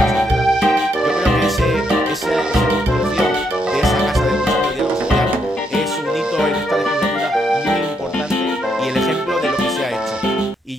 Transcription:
0.00 bassoon A2, clean electric guitar D4 F#4 A4, accordion G5
0.14 short guiro
0.30 bassoon C2, accordion G5, bombo low, high conga, high timbale, long guiro
0.61 bassoon D#2, clean electric guitar D#4 G4 C5, bombo rim, high conga, high timbale, short guiro
0.77 high timbale, short guiro
0.93 bassoon D#2, accordion D5, high timbale, long guiro
1.10 bombo rim, high conga
1.25 bassoon G2, clean electric guitar D#4 G4 C5, accordion D5, bombo low, bombo rim, high conga, high timbale, low timbale, short guiro
1.42 high conga, high timbale, short guiro
1.57 bassoon C2, accordion C5, bombo low, high conga, high timbale, long guiro
1.74 accordion A#4, high conga
1.89 bassoon D#2, clean electric guitar D#4 G4 C5, accordion D5, bombo rim, high conga, high timbale, short guiro
2.06 accordion C5, high timbale, short guiro
2.22 bassoon D#2, accordion A#4, high timbale, long guiro
2.38 bombo rim, high conga
2.54 bassoon G2, clean electric guitar D#4 G4 C5, accordion A#4, bombo low, bombo rim, high conga, high timbale, low timbale, short guiro
2.70 high conga, high timbale, short guiro
2.86 bassoon D2, accordion C5, bombo low, high conga, high timbale, long guiro
3.02 accordion D5, high conga
3.18 bassoon F#2, clean electric guitar D4 F#4 A4, accordion F#5, bombo rim, high conga, high timbale, short guiro
3.34 high timbale, short guiro
3.50 bassoon F#2, accordion D5, high timbale, long guiro
3.67 accordion C5, bombo rim, high conga
3.83 bassoon A2, clean electric guitar D4 F#4 A4, accordion D5, bombo low, bombo rim, high conga, high timbale, short guiro
3.99 high conga, high timbale, short guiro
4.14 bassoon D2, accordion C5, bombo low, high conga, high timbale, long guiro
4.31 high conga
4.47 bassoon F#2, clean electric guitar D4 F#4 C5, bombo rim, high conga, high timbale, short guiro
4.63 high timbale, short guiro
4.79 bassoon F#2, high timbale, long guiro
4.90 high timbale
4.95 high conga
5.00 low timbale
5.10 bassoon A2, clean electric guitar D4 F#4 C5, bombo low, bombo rim, high conga, low timbale, short guiro
5.27 short guiro
5.33 low timbale
5.42 bassoon G2, high conga, long guiro
5.57 clean electric guitar D4 G4 A#4
5.73 clean electric guitar D4 G4 A#4, high conga, short guiro
5.90 accordion A#4, short guiro
6.05 bassoon A#2, accordion C5, long guiro
6.23 high conga
6.37 bassoon D3, clean electric guitar D4 G4 A#4, accordion A#4, high conga, short guiro
6.54 high conga, short guiro
6.68 bassoon G2, accordion D5, high conga, long guiro
6.83 clean electric guitar D4 G4 A#4, accordion D5
7.02 clean electric guitar D4 G4 A#4, high conga, short guiro
7.15 accordion F5, short guiro
7.32 bassoon A#2, accordion G5, long guiro
7.51 high conga
7.65 bassoon D3, clean electric guitar D4 G4 A#4, high conga, short guiro
7.82 short guiro
7.98 bassoon F2, high conga, long guiro
8.13 clean electric guitar C4 F4 A4, high conga
8.30 clean electric guitar C4 F4 A4, high conga, short guiro
8.46 accordion A#4, short guiro
8.62 bassoon A2, accordion C5, long guiro
8.79 high conga
8.94 bassoon C3, clean electric guitar C4 F4 A4, accordion A4, high conga, short guiro
9.11 short guiro
9.26 bassoon F2, accordion C5, high conga, long guiro
9.43 clean electric guitar C4 F4 G4, accordion D5
9.59 clean electric guitar C4 F4 A4, high conga, short guiro
9.75 accordion C5, short guiro
9.91 bassoon A2, accordion A4, long guiro
10.07 high conga
10.23 bassoon C3, clean electric guitar C4 F4 A4, high conga, short guiro
10.38 high conga, short guiro

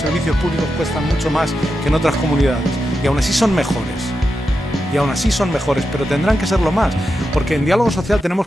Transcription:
Already playing: overdriven electric guitar E3 G#3 B3 G#4
0.05 fingered electric bass E1, distorted electric guitar E3 G#3 B3 E4, lead electric guitar C#5, open hi-hat, cowbell
0.32 fingered electric bass C#2, overdriven electric guitar E3 G#3 B3 G#4, distorted electric guitar E4, lead electric guitar B4, kick
0.57 fingered electric bass E1, overdriven electric guitar E2 B2 E3 G#3 B3, distorted electric guitar E4, snare, open hi-hat, cowbell
0.61 overdriven electric guitar G#4
0.83 fingered electric bass E1, overdriven electric guitar B3 G#4, distorted electric guitar E4, lead electric guitar A4
0.88 overdriven electric guitar E3 G#3
1.10 fingered electric bass A1, overdriven electric guitar A2 E3 A3 C#4 A4, distorted electric guitar E4, kick, open hi-hat, cowbell
1.35 fingered electric bass A1, overdriven electric guitar C#4 A4, distorted electric guitar E4
1.39 overdriven electric guitar A3
1.50 lead electric guitar G#4
1.61 fingered electric bass A1, overdriven electric guitar E3 A3 C#4 A4, distorted electric guitar E4, snare, open hi-hat, cowbell
1.76 snare
1.87 fingered electric bass A1, distorted electric guitar A2 E3 A3 C#4 E4, kick
2.13 fingered electric bass B1, overdriven electric guitar B2 F#3 B3 D#4 F#4, distorted electric guitar D#3, open hi-hat, cowbell
2.40 fingered electric bass B1, distorted electric guitar F#3, overdriven electric guitar B3 D#4 F#4, kick
2.65 fingered electric bass B1, overdriven electric guitar B2 F#3 B3 D#4 F#4, distorted electric guitar D#3, snare, open hi-hat, cowbell
2.92 distorted electric guitar F#3, overdriven electric guitar B3 D#4 F#4, snare
3.06 floor tom
3.17 fingered electric bass B1, overdriven electric guitar B2 F#3 B3 D#4 F#4, kick, crash
3.42 fingered electric bass B1, overdriven electric guitar B2 F#3 B3 D#4 F#4, open hi-hat
3.69 fingered electric bass B1, overdriven electric guitar B2 F#3 B3 D#4 F#4, snare, open hi-hat
3.84 snare
3.94 fingered electric bass B1, overdriven electric guitar B2 F#3 B3 D#4 F#4, open hi-hat
4.21 fingered electric bass B1, overdriven electric guitar B2 F#3 B3 D#4 F#4, kick, open hi-hat
4.47 fingered electric bass F#1, overdriven electric guitar B2 F#3 B3 D#4 F#4, kick, open hi-hat
4.73 fingered electric bass F#2, overdriven electric guitar B2 F#3 B3 D#4 F#4, snare, open hi-hat
4.98 fingered electric bass B1, overdriven electric guitar B2 F#3 B3 D#4 F#4, open hi-hat
5.14 snare
5.24 fingered electric bass B1, overdriven electric guitar B2 F#3 B3 D#4 F#4, kick, open hi-hat
5.51 fingered electric bass B1, overdriven electric guitar B2 F#3 B3 D#4 F#4, open hi-hat
5.77 fingered electric bass B1, overdriven electric guitar B2 F#3 B3 D#4 F#4, snare, open hi-hat
6.02 fingered electric bass B1, overdriven electric guitar B2 F#3 B3 D#4 F#4, open hi-hat
6.30 fingered electric bass F#2, overdriven electric guitar B2 F#3 B3 D#4 F#4, kick, open hi-hat
6.54 fingered electric bass B1, overdriven electric guitar B2 F#3 B3 D#4 F#4, kick, open hi-hat
6.82 fingered electric bass F#2, overdriven electric guitar B2 F#3 B3 D#4 F#4, kick
6.96 mid tom
7.07 fingered electric bass B1, overdriven electric guitar B2 F#3 B3 D#4 F#4, mid tom
7.22 snare
7.33 fingered electric bass E1, overdriven electric guitar E2 B2 E3, kick, open hi-hat, cowbell
7.59 overdriven electric guitar E2 B2
7.85 fingered electric bass E1, overdriven electric guitar E2 B2, snare, open hi-hat, cowbell
8.12 fingered electric bass E1, overdriven electric guitar E2 B2 E3, kick

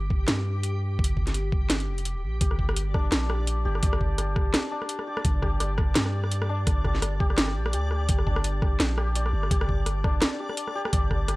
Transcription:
Already playing: 808-style bass G1, synth texture G4
0.10 kick
0.28 808-style bass G2, snare, closed hi-hat
0.63 closed hi-hat
0.99 808-style bass G1, kick
1.04 closed hi-hat
1.17 kick
1.27 snare, closed hi-hat
1.34 closed hi-hat
1.52 kick
1.70 snare, closed hi-hat
1.80 closed hi-hat
1.88 808-style bass F1
1.98 closed hi-hat
2.05 closed hi-hat
2.15 808-style bass D1
2.23 808-style bass A#1
2.41 808-style bass G1, santur G4, synth texture D5, kick, closed hi-hat
2.51 cross-stick
2.59 kick
2.69 cross-stick
2.76 closed hi-hat
2.94 santur D4, kick, cross-stick
3.12 808-style bass A#1, cross-stick, snare, closed hi-hat
3.30 santur G4, cross-stick
3.47 closed hi-hat
3.65 808-style bass G1, santur G4
3.75 cross-stick
3.83 808-style bass G1, santur D5, kick, closed hi-hat
3.93 cross-stick
4.01 kick
4.18 santur G4, cross-stick, closed hi-hat
4.36 kick, cross-stick
4.54 cross-stick, snare, closed hi-hat
4.71 santur D4
4.82 cross-stick
4.89 closed hi-hat
4.99 cross-stick
5.07 santur G4
5.17 cross-stick
5.25 808-style bass G1, kick, closed hi-hat
5.42 santur G4, kick, cross-stick
5.60 santur D5, cross-stick, closed hi-hat
5.78 kick, cross-stick
5.95 808-style bass G2, santur G4, snare, closed hi-hat
6.06 cross-stick
6.24 cross-stick
6.32 closed hi-hat
6.42 cross-stick
6.49 santur D4
6.67 808-style bass G1, kick, cross-stick, closed hi-hat
6.84 santur G4, kick, cross-stick
6.95 snare
7.02 cross-stick, closed hi-hat
7.20 santur G4, kick
7.30 cross-stick
7.38 santur D5, snare, closed hi-hat
7.48 cross-stick
7.56 808-style bass A#1
7.66 cross-stick
7.73 808-style bass D2, santur G4, closed hi-hat
7.91 santur G4, cross-stick
8.09 808-style bass G1, kick, closed hi-hat
8.19 cross-stick
8.27 santur D4, kick
8.36 cross-stick
8.44 closed hi-hat
8.62 santur G4, kick, cross-stick
8.80 808-style bass A#1, cross-stick, snare, closed hi-hat
8.98 santur G4, cross-stick
9.15 santur D5, closed hi-hat
9.26 cross-stick
9.33 808-style bass G1
9.43 cross-stick
9.51 808-style bass G1, santur G4, kick, closed hi-hat
9.61 cross-stick
9.69 kick
9.86 cross-stick, closed hi-hat
10.04 santur D4, kick, cross-stick
10.22 cross-stick, snare, closed hi-hat
10.40 santur G4
10.49 cross-stick
10.57 closed hi-hat
10.68 cross-stick
10.75 santur G4
10.85 cross-stick
10.93 808-style bass G1, santur D5, kick, closed hi-hat
11.11 kick, cross-stick
11.28 santur G4, cross-stick, closed hi-hat

